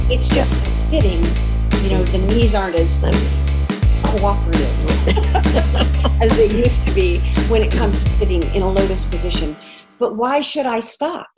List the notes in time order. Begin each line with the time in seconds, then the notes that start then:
Already playing: B1
0.30 snare, ride
0.52 snare
0.65 A1, ride
1.00 kick, ride
1.23 snare
1.36 ride
1.71 snare, ride
2.07 ride
2.29 snare
2.42 kick, ride
2.77 C#2, ride
3.12 snare, ride
3.47 ride
3.70 snare
3.83 A1, kick, ride
4.05 snare
4.18 A1, ride
4.53 snare, ride
4.88 C#2, snare, ride
5.23 ride
5.44 snare, ride
5.58 ride
5.81 snare
5.94 ride
6.29 E1, snare, ride
6.50 E1, ride
6.65 B1, kick, ride
6.87 snare
7.00 ride
7.35 snare, ride
7.71 ride
7.93 snare
8.06 kick, ride
8.42 F#1, ride
8.77 snare, ride
9.12 ride
9.35 snare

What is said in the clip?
It's just yes. sitting, you know, mm-hmm. the knees aren't as cooperative. as they used to be when it comes to sitting in a lotus position. But why should I stop?